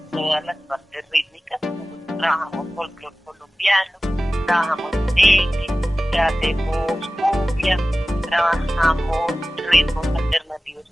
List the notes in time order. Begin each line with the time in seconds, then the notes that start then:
0.13 D#3 F#3 C4 D4
1.63 F3 G3 A#3 D4
2.08 F3 G3 A#3 D4
2.53 F3 G3 A#3 D4
4.03 F1 F3 G3 A3 D4, shaker
4.19 E4 G4
4.33 F4 A4, high agogo, shaker
4.48 F3 G3 A3 D4, cross-stick, shaker
4.62 high agogo, low woodblock, shaker
4.79 E4 G4
4.93 A1 F3 G3 A3 D4 F4 A4, cross-stick, high agogo, shaker
5.08 cross-stick, shaker
5.23 F1 F3 G3 A3 D4, shaker
5.38 A4 C5, high agogo
5.53 A#4 D5, shaker
5.68 G1 F3 G3 A3 D4, high agogo, shaker
5.83 cross-stick, shaker
5.98 F1 A#4 D5, high agogo
6.13 F3 G3 A3 D4, cross-stick, shaker
6.29 E1 A4 C5, high agogo, shaker
6.43 F1 F3 G3 A3 D4, shaker
6.59 E4 G4
6.72 F4 A4, high agogo, shaker
6.88 F3 G3 A3 D4, cross-stick, shaker
7.02 high agogo, low woodblock, shaker
7.19 E4 G4
7.33 G1 F3 G3 A3 D4 F4 A4, high agogo, shaker
7.48 cross-stick, shaker
7.63 A1 F3 G3 A3 D4, shaker
7.78 A4 C5, high agogo
7.92 A#4 D5, shaker
8.08 G1 F3 G3 A3 D4, high agogo, shaker
8.23 cross-stick, shaker
8.39 A#4 D5, high agogo
8.53 D1 D#3 F#3 C4 D4, cross-stick, shaker
8.69 A4 C5, high agogo, shaker
8.83 D#3 F#3 C4 D4, shaker
8.99 F#4 A4
9.13 A4 C5, high agogo, shaker
9.28 D#3 F#3 C4 D4, cross-stick, shaker
9.42 high agogo, low woodblock, shaker
9.59 F#4 A4
9.73 D1 D#3 F#3 C4 D4 F#4 A4, cross-stick, high agogo, shaker
9.88 cross-stick, shaker
10.03 A1 D#3 F#3 C4 D4, shaker
10.18 A4 C5, high agogo